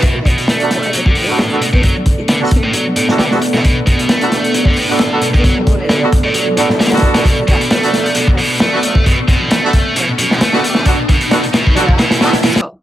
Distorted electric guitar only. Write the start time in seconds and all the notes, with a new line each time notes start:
0.04 B2
0.26 B2
0.49 A3
0.94 F#3
1.06 D3
1.16 A2
1.61 B2
1.73 A2
1.84 F#3
2.29 D3
2.64 A2
2.74 F#3
2.97 A2
3.19 D3
3.54 B2
3.64 B2
3.86 B2
4.09 A3
4.54 F#3
4.66 D3
4.77 A2
5.22 B2
5.34 A2
5.44 F#3
5.89 D3
6.24 A2
6.35 F#3
6.58 A2
6.80 D3
7.15 B2
7.25 B2
7.48 B2
7.70 A3
8.15 B2
8.38 B2
8.60 A3
9.06 B2
9.28 B2
9.51 A3
9.96 B2
10.19 B2
10.41 A3
10.86 B2
11.09 B2
11.31 B2
11.53 B2
11.76 B2
11.98 B2
12.21 B2
12.44 B2